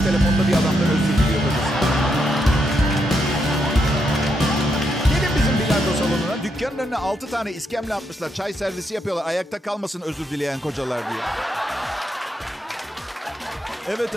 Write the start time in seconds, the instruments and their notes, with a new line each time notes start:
Already playing: fingered electric bass G1, distorted electric guitar G2 D3 G3, glockenspiel F#6
0.21 distorted electric guitar G2 D3 G3, glockenspiel G6, kick, crash
0.53 fingered electric bass E2, distorted electric guitar G2 D3 G3, snare, crash
0.85 distorted electric guitar G2 D3 G3, glockenspiel F#6, crash
1.02 snare
1.17 fingered electric bass D2, distorted electric guitar D3 A3 D4, glockenspiel E6, kick, crash
1.50 distorted electric guitar D3 A3 D4, crash
1.81 fingered electric bass C2, distorted electric guitar D3 A3 D4, glockenspiel D6, snare, crash
2.14 distorted electric guitar D3 A3 D4, fingered electric bass D3, crash
2.46 fingered electric bass D2, distorted electric guitar D3 A3 D4, glockenspiel F#6, kick, crash
2.78 fingered electric bass G2, distorted electric guitar D3 A3 D4, glockenspiel G6, kick, crash
3.10 fingered electric bass D2, distorted electric guitar D3 A3 D4, snare, crash
3.43 fingered electric bass D2, distorted electric guitar D3 A3 D4, glockenspiel F#6, crash
3.60 snare
3.75 fingered electric bass D2, distorted electric guitar D3 A3 D4, glockenspiel E6, kick, crash
4.08 fingered electric bass D2, distorted electric guitar D3 A3 D4, crash
4.40 fingered electric bass D2, distorted electric guitar D3 A3 D4, glockenspiel D6, snare, crash
4.72 distorted electric guitar D3 A3 D4, crash
5.05 fingered electric bass D2, distorted electric guitar D3 A3 D4, glockenspiel F#6, kick, crash
5.37 distorted electric guitar D3 A3 D4, glockenspiel G6, kick, crash
5.70 fingered electric bass D2, distorted electric guitar D3 A3 D4, snare, crash
6.03 distorted electric guitar D3 A3 D4, glockenspiel F#6, crash
6.19 snare
6.35 clean electric guitar D3
6.68 clean electric guitar A4
7.01 clean electric guitar C4
7.33 clean electric guitar F#4
7.66 clean electric guitar A4
7.98 clean electric guitar C4
8.31 clean electric guitar F#4
8.64 clean electric guitar A4
8.97 clean electric guitar D3
9.30 clean electric guitar A4
9.63 clean electric guitar C4
9.96 clean electric guitar F#4
10.29 clean electric guitar A4
10.62 clean electric guitar C4
10.95 clean electric guitar F#4
11.28 clean electric guitar A4